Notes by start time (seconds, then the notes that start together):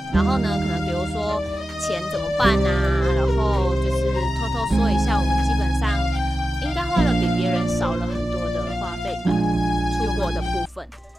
Already playing: C3 D#3 G3 C4 G4 G5
0.12 D#2 D#3 G3 D#4 F4 F5
1.32 D5
1.59 D#5
2.16 D5
2.41 C2 C3 D#3 G3 C4 G4
3.02 C5
3.29 A#4
3.60 C5
4.16 A#5
4.70 C2 C3 D#3 G#3 C4 G#5
5.85 F5
6.15 G5
6.69 F5
6.96 A#1 F3 A#3 D4 F4
7.56 D5
7.84 C5
8.13 D5
8.70 F5
9.25 A#1 F3 G#3 D4 F4
9.29 G#5
10.43 G5